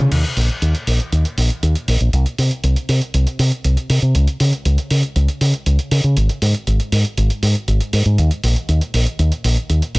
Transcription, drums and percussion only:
0.12 closed hi-hat, crash
0.24 closed hi-hat
0.37 open hi-hat
0.49 closed hi-hat
0.62 closed hi-hat
0.75 closed hi-hat
0.87 open hi-hat
1.00 closed hi-hat
1.12 closed hi-hat
1.25 closed hi-hat
1.38 open hi-hat
1.50 closed hi-hat
1.63 closed hi-hat
1.75 closed hi-hat
1.88 open hi-hat
2.01 closed hi-hat
2.13 closed hi-hat
2.26 closed hi-hat
2.38 open hi-hat
2.51 closed hi-hat
2.64 closed hi-hat
2.76 closed hi-hat
2.89 open hi-hat
3.01 closed hi-hat
3.14 closed hi-hat
3.27 closed hi-hat
3.39 open hi-hat
3.52 closed hi-hat
3.64 closed hi-hat
3.77 closed hi-hat
3.90 open hi-hat
4.02 closed hi-hat
4.15 closed hi-hat
4.28 closed hi-hat
4.40 open hi-hat
4.53 closed hi-hat
4.65 closed hi-hat
4.78 closed hi-hat
4.91 open hi-hat
5.03 closed hi-hat
5.16 closed hi-hat
5.28 closed hi-hat
5.41 open hi-hat
5.54 closed hi-hat
5.66 closed hi-hat
5.79 closed hi-hat
5.91 open hi-hat
6.04 closed hi-hat
6.17 closed hi-hat
6.29 closed hi-hat
6.42 open hi-hat
6.54 closed hi-hat
6.67 closed hi-hat
6.80 closed hi-hat
6.92 open hi-hat
7.05 closed hi-hat
7.18 closed hi-hat
7.30 closed hi-hat
7.43 open hi-hat
7.55 closed hi-hat
7.68 closed hi-hat
7.80 closed hi-hat
7.93 open hi-hat
8.06 closed hi-hat
8.18 closed hi-hat
8.31 closed hi-hat
8.44 open hi-hat
8.56 closed hi-hat
8.69 closed hi-hat
8.81 closed hi-hat
8.94 open hi-hat
9.07 closed hi-hat
9.19 closed hi-hat
9.32 closed hi-hat
9.44 open hi-hat
9.57 closed hi-hat
9.70 closed hi-hat
9.82 closed hi-hat
9.95 open hi-hat

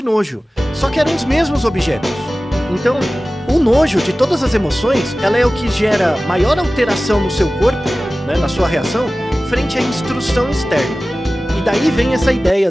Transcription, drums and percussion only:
0.58 kick, closed hi-hat
0.82 kick, closed hi-hat
1.06 snare, closed hi-hat
1.30 kick, closed hi-hat
1.55 kick, closed hi-hat
1.79 kick, closed hi-hat
2.03 snare, closed hi-hat
2.28 closed hi-hat
2.52 kick, closed hi-hat
2.77 closed hi-hat
3.01 snare, closed hi-hat
3.25 closed hi-hat
3.49 kick, closed hi-hat
3.73 kick, closed hi-hat
3.97 snare, closed hi-hat
4.22 closed hi-hat
4.46 kick, closed hi-hat
4.70 kick, closed hi-hat
4.95 snare, closed hi-hat
5.19 closed hi-hat
5.43 kick, closed hi-hat
5.67 kick, closed hi-hat
5.91 snare, closed hi-hat
6.16 closed hi-hat
6.40 kick, closed hi-hat
6.64 kick, closed hi-hat
6.89 snare, closed hi-hat
7.13 kick, closed hi-hat
7.37 kick, closed hi-hat
7.61 kick, closed hi-hat
7.86 snare, closed hi-hat
8.10 closed hi-hat
8.35 kick, closed hi-hat
8.59 kick, closed hi-hat
8.84 snare, closed hi-hat
9.07 closed hi-hat
9.32 kick, closed hi-hat
9.56 kick, closed hi-hat
9.79 snare, closed hi-hat
10.04 closed hi-hat
10.28 kick, closed hi-hat
10.52 kick, closed hi-hat
10.76 snare, closed hi-hat
11.00 closed hi-hat
11.25 kick, closed hi-hat
11.49 kick, closed hi-hat
11.73 snare, closed hi-hat
11.97 kick, closed hi-hat
12.22 kick, closed hi-hat
12.46 kick, closed hi-hat

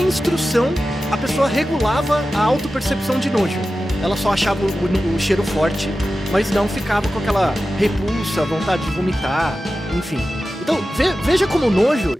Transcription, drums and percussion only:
0.12 shaker
0.24 snare, ride, shaker
0.50 ride, shaker
0.76 kick, ride, shaker
0.90 snare
1.02 ride, shaker
1.29 snare, ride, shaker
1.54 ride, shaker
1.80 kick, ride, shaker
2.07 ride, shaker
2.20 shaker
2.32 snare, ride, shaker
2.58 ride, shaker
2.85 kick, ride, shaker
3.12 ride, shaker
3.37 snare, ride, shaker
3.64 ride, shaker
3.89 kick, ride, shaker
4.16 ride, shaker
4.30 shaker
4.42 snare, ride, shaker
4.68 ride, shaker
4.95 kick, ride, shaker
5.21 ride, shaker
5.47 snare, ride, shaker
5.74 ride, shaker
6.00 kick, ride, shaker
6.26 ride, shaker
6.42 shaker
6.52 snare, ride, shaker
6.78 ride, shaker
6.93 shaker
7.04 kick, ride, shaker
7.30 kick, ride, shaker
7.45 shaker
7.56 snare, ride, shaker
7.82 snare, shaker
7.95 kick, shaker
8.08 kick, crash
8.35 closed hi-hat
8.60 snare, closed hi-hat
8.87 kick, closed hi-hat
9.13 kick, closed hi-hat
9.40 closed hi-hat
9.65 snare, closed hi-hat
9.92 kick, closed hi-hat
10.18 kick, closed hi-hat
10.45 closed hi-hat
10.71 snare, closed hi-hat
10.98 kick, closed hi-hat
11.25 kick, closed hi-hat
11.51 closed hi-hat
11.77 snare, closed hi-hat
12.04 kick, closed hi-hat

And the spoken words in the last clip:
instrução a pessoa regulava a autopercepção de nojo. Ela só achava o, o, o cheiro forte mas não ficava com aquela repulsa, vontade de vomitar, enfim. Então, ve veja como o nojo,